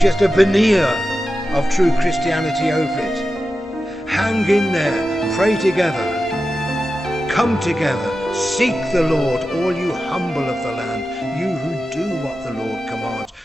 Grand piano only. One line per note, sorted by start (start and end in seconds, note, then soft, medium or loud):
0.00 1.82 G#2 soft
0.00 0.56 D#4 soft
0.34 0.94 C4 soft
0.72 1.09 A#3 soft
1.10 1.70 C4 soft
1.48 1.86 D#4 soft
1.86 4.07 C3 soft
2.25 2.84 D#4 soft
2.61 3.20 C4 soft
2.99 3.36 A#3 soft
3.35 3.96 C4 soft
3.73 4.11 D#4 soft
4.11 5.19 G2 soft
4.49 5.07 C4 soft
4.86 5.19 E4 soft
4.86 5.19 A#4 soft
5.22 6.28 A2 soft
5.60 6.17 C4 soft
5.96 6.28 F4 soft
5.96 6.29 A4 soft
6.32 7.38 D2 soft
6.68 7.26 C4 soft
7.04 7.38 F#4 soft
7.04 7.38 A4 soft
7.43 8.65 G2 soft
7.84 8.52 D4 soft
8.26 8.64 F4 soft
8.26 8.64 G4 soft
8.69 11.18 C3 soft
9.10 9.74 G4 soft
9.50 10.17 C4 soft
9.92 10.34 A#3 soft
10.35 11.04 C4 soft
10.78 11.22 G4 soft
11.22 13.25 C3 soft
11.67 12.39 G4 soft
12.11 12.83 C4 soft
12.56 13.02 A#3 soft
13.01 13.25 C4 soft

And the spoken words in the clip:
just a veneer of true Christianity over it. Hang in there, pray together. Come together, seek the Lord, all you humble of the land, you who do what the Lord commands,